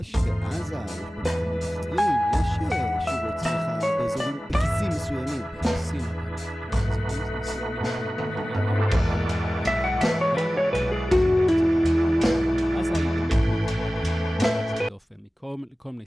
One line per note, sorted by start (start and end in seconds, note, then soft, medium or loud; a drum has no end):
0.14 1.19 E2 medium
0.14 0.50 A3 soft
0.14 0.50 D#4 medium
0.14 0.50 F4 soft
0.14 0.50 C5 medium
0.14 kick medium
0.14 closed hi-hat medium
0.50 4.48 G#3 medium
0.50 4.48 D4 medium
0.50 4.48 E4 medium
0.50 4.48 B4 medium
0.50 closed hi-hat medium
0.87 closed hi-hat soft
1.22 2.28 E2 medium
1.22 1.99 B4 medium
1.22 closed hi-hat medium
1.27 cross-stick medium
1.61 closed hi-hat medium
1.97 2.66 G#5 loud
1.97 closed hi-hat soft
2.33 3.38 E2 medium
2.33 kick medium
2.33 closed hi-hat medium
2.70 3.04 F#5 medium
2.70 closed hi-hat soft
3.07 3.44 E5 medium
3.07 closed hi-hat soft
3.42 4.48 E3 medium
3.42 cross-stick medium
3.42 closed hi-hat medium
3.46 3.81 E5 medium
3.80 4.15 C#5 medium
3.80 closed hi-hat soft
4.16 4.29 D5 medium
4.16 closed hi-hat medium
4.52 5.58 E2 medium
4.52 6.69 D4 medium
4.52 6.69 E4 medium
4.52 6.69 G#4 medium
4.52 6.68 B4 medium
4.52 6.69 E5 medium
4.52 kick medium
4.52 closed hi-hat medium
4.91 closed hi-hat soft
5.27 closed hi-hat medium
5.61 6.67 E2 medium
5.61 snare medium
5.61 closed hi-hat medium
5.99 closed hi-hat soft
6.37 closed hi-hat soft
6.68 8.59 A3 medium
6.68 8.87 D#4 medium
6.68 8.87 F#4 medium
6.68 8.82 B4 medium
6.72 7.77 B1 medium
6.72 kick medium
6.72 snare soft
6.72 closed hi-hat medium
7.09 closed hi-hat medium
7.46 closed hi-hat soft
7.81 8.86 B2 medium
7.81 snare soft
8.18 high tom medium
8.37 mid tom medium
8.55 mid tom medium
8.60 8.84 A3 medium
8.60 8.85 B3 medium
8.66 8.87 C4 medium
8.66 8.88 D4 medium
8.71 8.89 E4 medium
8.75 8.92 F4 medium
8.75 8.93 G4 medium
8.79 8.94 A4 medium
8.79 8.96 B4 medium
8.85 8.97 C5 medium
8.85 13.26 D5 medium
8.90 9.60 E2 medium
8.90 13.26 G#3 medium
8.90 13.25 E4 medium
8.90 13.26 F#4 medium
8.90 kick loud
8.90 crash medium
9.29 ride medium
9.64 9.98 B1 medium
9.64 9.83 E5 medium
9.64 ride medium
9.84 10.01 F#5 medium
10.01 10.70 E3 medium
10.01 10.18 E5 medium
10.01 snare loud
10.01 ride medium
10.21 10.37 C#5 medium
10.37 10.55 B4 medium
10.37 ride soft
10.57 10.72 C#5 medium
10.73 11.07 B1 medium
10.73 10.91 B4 medium
10.73 ride medium
10.92 11.09 G#4 medium
11.11 11.80 E2 medium
11.11 11.46 F#4 medium
11.11 kick loud
11.11 snare soft
11.11 ride medium
11.48 13.63 E4 medium
11.48 ride medium
11.84 12.17 E2 medium
11.84 ride medium
12.21 12.89 B1 medium
12.21 snare loud
12.21 ride medium
12.58 ride medium
12.94 13.27 E2 medium
12.94 ride medium
13.29 13.99 A1 medium
13.29 14.89 A3 medium
13.29 14.89 C#4 medium
13.29 14.89 B4 medium
13.29 14.89 G5 medium
13.29 kick loud
13.29 ride medium
13.68 ride medium
14.02 14.36 E2 medium
14.02 ride medium
14.39 14.89 A2 loud
14.39 snare loud
14.39 ride medium
14.44 14.77 E5 medium
14.76 ride medium
14.80 14.89 B4 medium